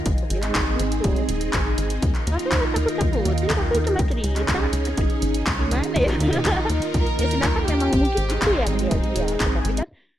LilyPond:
<<
  \new Staff \with { instrumentName = "Violin section" } { \time 4/4 \key aes \lydian \tempo 4 = 122 r1 | r1 | r1 | ees'2 bes'8 bes'4 g'8~ |
g'4 f'8 ees'8 ees'4 r4 | }
  \new Staff \with { instrumentName = "Analog polysynth" } { \time 4/4 \key aes \lydian r8. <aes, c' ees' aes' ees''>2~ <aes, c' ees' aes' ees''>16 <aes, c' ees' aes' aes''>4 | r8. <ees bes ees' f' ees''>2~ <ees bes ees' f' ees''>16 <ees bes ees' f' g''>4 | r8. <des des' ees' aes' ees''>2~ <des des' ees' aes' ees''>16 r16 <des des' ees' aes' des''>16 <ees bes ees' f' ees''>8~ | <ees bes ees' f' ees''>8. <ees bes ees' f' ees''>2~ <ees bes ees' f' ees''>16 <ees bes ees' f' g''>4 |
r8. <aes, c' ees' aes' ees''>2~ <aes, c' ees' aes' ees''>16 <aes, c' ees' aes' aes''>4 | }
  \new Staff \with { instrumentName = "String machine" } { \time 4/4 \key aes \lydian << { aes'1 | <ees f' bes'>1 | aes'1 | <ees f' bes'>1 |
c'1 | } \\ { <c' ees'>1~ | <c' ees'>1 | des'1 | r1 |
aes1 | } >> }
  \new Staff \with { instrumentName = "Analog synth bass" } { \clef bass \time 4/4 \key aes \lydian aes,,8 aes,,8 aes,,8 aes,,8 ees,,8 ees,,8 aes,,8 aes,,8 | ees,8 ees,8 ees,8 ees,8 ees,8 ees,8 ees,8 ees,8 | des,8 des,8 des,8 des,8 aes,,8 aes,,8 des,8 des,8 | ees,8 ees,8 ees,8 ees,8 ees,8 ees,8 ees,8 ees,8 |
aes,,8 aes,,8 aes,,8 aes,,8 ees,,8 ees,,8 aes,,8 aes,,8 | }
  \new DrumStaff \with { instrumentName = "Drums" } \drummode { \time 4/4 <hh bd>16 hh16 hh16 <hc hh>16 <hc hh bd>8 hh16 hh16 <hh bd>16 hh16 hh16 hh16 <hc hh bd>8 hh16 hh16 | <hh bd>16 <hc hh>16 hh16 hh16 <hc hh bd>8 hh16 hh16 <hh bd>16 hh16 hh16 hh16 <hc hh bd>8 hh16 hh16 | <hh bd>16 hh16 hh16 <hc hh>16 <hc hh bd>8 hh16 hh16 <hh bd>16 hh16 hh16 hh16 <hc hh bd>8 hh16 hh16 | <hh bd>16 <hc hh>16 hh16 hh16 <hc hh bd>8 hh16 hh16 <hh bd>16 hh16 hh16 hh16 <hc hh bd>8 hh16 hh16 |
<hh bd>16 hh16 hh16 <hc hh>16 <hc hh bd>8 hh16 hh16 <hh bd>16 hh16 hh16 hh16 <hc hh bd>8 hh16 hh16 | }
>>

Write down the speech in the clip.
Aku bilang begitu. Pavel nggak takut-takutin, Pavel cuma cerita. Aduh, gimana ya? Iya. ya sedangkan memang mungkin itu yang dia lihat, tetapi kan